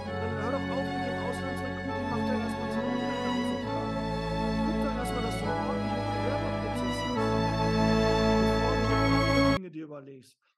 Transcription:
0.00 0.11 F2 soft
0.00 0.11 F3 soft
0.00 0.11 B3 soft
0.00 0.11 G#4 soft
0.00 0.11 B4 soft
0.00 0.97 C#5 soft
0.00 0.11 G#5 soft
0.07 3.61 F#1 soft
0.07 1.86 F#2 soft
0.07 0.42 C#3 soft
0.07 1.84 F#3 medium
0.07 1.87 F#3 medium
0.07 1.84 A3 medium
0.07 0.41 C#4 medium
0.07 1.84 C#4 medium
0.07 1.84 F#4 medium
0.07 0.42 A4 medium
0.07 5.13 C#5 medium
0.07 1.84 C#5 medium
0.07 1.62 F#5 medium
0.07 1.87 F#5 medium
0.07 3.33 A5 soft
0.30 2.08 C#3 soft
0.53 2.30 A3 soft
0.75 2.52 F#4 soft
0.98 1.42 C#5 soft
1.21 2.97 F#5 soft
1.43 2.75 C#5 soft
1.65 3.41 A4 soft
1.87 3.68 F#2 soft
1.87 2.21 C#3 soft
1.87 3.61 A3 medium
1.87 2.74 A3 medium
1.87 2.75 A3 medium
1.87 3.61 C#4 medium
1.87 2.21 C#4 soft
1.87 3.61 F#4 medium
1.87 2.21 A4 soft
1.87 3.61 C#5 medium
1.87 2.74 A5 medium
1.87 2.76 A5 medium
2.09 3.69 C#3 soft
2.31 4.08 A3 soft
2.53 3.68 F#4 soft
2.76 3.65 B3 medium
2.76 3.19 C#5 medium
2.76 3.63 B5 medium
2.76 3.65 B5 medium
2.98 3.68 F#5 soft
3.21 4.53 C#5 medium
3.43 5.22 A4 soft
3.64 5.41 A1 medium
3.64 5.48 A2 medium
3.64 3.98 E3 medium
3.64 5.41 A3 medium
3.64 4.98 A3 medium
3.64 5.00 A3 medium
3.64 5.41 C#4 medium
3.64 3.98 C#4 medium
3.64 5.41 E4 medium
3.64 3.98 A4 medium
3.64 5.41 C#5 medium
3.64 7.12 E5 medium
3.64 5.00 A5 medium
3.87 5.48 E3 soft
4.09 5.48 A3 soft
4.31 6.08 E4 soft
4.54 4.99 C#5 medium
4.77 6.50 E5 medium
5.00 5.44 F#3 medium
5.00 5.45 F#3 medium
5.00 5.48 C#5 soft
5.00 5.44 F#5 medium
5.23 5.48 A4 medium
5.42 7.16 G#1 medium
5.42 7.20 G#2 medium
5.42 5.76 E3 medium
5.42 7.15 E3 medium
5.42 6.73 G#3 medium
5.42 6.57 G#3 medium
5.42 5.76 D4 medium
5.42 7.17 D4 medium
5.42 7.13 E4 medium
5.42 7.16 B4 medium
5.42 5.77 B4 medium
5.42 7.17 D5 medium
5.42 6.73 G#5 medium
5.42 6.74 G#5 medium
5.66 7.20 G#3 medium
5.87 7.20 B3 soft
6.09 7.79 E4 medium
6.30 6.71 D5 medium
6.51 8.21 E5 medium
6.72 7.16 B3 medium
6.72 7.20 D5 medium
6.72 7.16 B5 medium
6.72 7.17 B5 loud
6.94 7.20 B4 medium
7.15 9.57 A1 medium
7.15 8.86 A2 medium
7.15 7.48 E3 medium
7.15 8.84 E3 medium
7.15 8.87 A3 medium
7.15 8.87 A3 loud
7.15 8.84 C#4 medium
7.15 7.48 C#4 medium
7.15 8.84 E4 medium
7.15 7.48 A4 medium
7.15 8.86 A4 medium
7.15 9.57 C#5 medium
7.15 9.57 E5 medium
7.15 8.64 A5 medium
7.15 8.85 A5 loud
7.37 9.08 E3 medium
7.58 9.29 A3 medium
7.80 9.51 E4 medium
8.01 8.43 C#5 medium
8.22 9.57 E5 medium
8.44 9.57 C#5 medium
8.66 9.57 A4 medium
8.87 9.57 A2 medium
8.87 9.57 E3 medium
8.87 9.19 E3 medium
8.87 9.57 C#4 medium
8.87 9.57 C#4 loud
8.87 9.20 C#4 medium
8.87 9.57 C#4 loud
8.87 9.57 E4 medium
8.87 9.57 A4 medium
8.87 9.20 A4 medium
8.87 9.57 C#6 loud
9.09 9.57 E3 medium
9.30 9.57 A3 medium
9.53 9.57 E4 medium

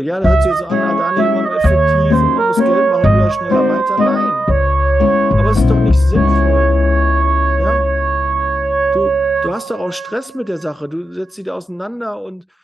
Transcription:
0.24 0.41 C#2 medium
0.24 0.51 E5 medium
0.50 0.59 D#5 medium
0.70 0.96 G#3 medium
0.70 0.96 C#4 soft
0.70 0.97 E4 soft
0.70 0.97 G#4 medium
0.70 1.20 C#5 medium
1.16 1.42 G#3 soft
1.16 1.43 C#4 medium
1.16 1.43 E4 soft
1.16 1.43 G#4 medium
1.16 1.44 E5 medium
1.44 1.48 D#5 medium
1.49 1.54 D#5 medium
1.55 1.66 D#5 medium
1.64 2.24 D#2 medium
1.64 2.12 C#5 medium
2.10 2.36 A#3 medium
2.10 2.36 C#4 soft
2.10 2.36 D#4 soft
2.10 2.36 G4 medium
2.10 2.37 C5 medium
2.38 2.59 A#4 medium
2.56 2.82 A#3 medium
2.56 2.82 C#4 soft
2.56 2.83 D#4 soft
2.56 2.83 G4 medium
2.56 3.06 C#5 medium
3.04 3.20 G#1 medium
3.04 3.30 D#5 medium
3.29 3.51 C#5 medium
3.50 3.76 G#3 medium
3.50 3.76 C4 medium
3.50 3.77 D#4 medium
3.50 3.77 F#4 medium
3.50 4.00 C5 medium
3.97 4.25 G#3 medium
3.97 4.25 C4 soft
3.97 4.25 D#4 medium
3.97 4.25 F#4 medium
3.97 4.07 D#5 medium
4.05 4.14 C#5 medium
4.15 4.49 D#5 medium
4.48 5.01 C#2 medium
4.48 5.53 C#5 medium
5.00 5.30 G#3 medium
5.00 5.30 B3 soft
5.00 5.30 C#4 soft
5.00 5.30 E4 medium
5.31 5.54 G#1 medium
5.55 5.85 B1 medium
5.55 5.88 G#3 medium
5.55 5.88 B3 medium
5.55 5.88 C#4 medium
5.55 5.88 E4 medium
5.88 6.13 C#2 medium
6.13 9.46 C#2 medium
6.13 9.44 G#3 medium
6.13 9.45 B3 medium
6.13 9.47 C#4 medium
6.13 9.47 C#5 medium
6.18 9.49 E4 medium

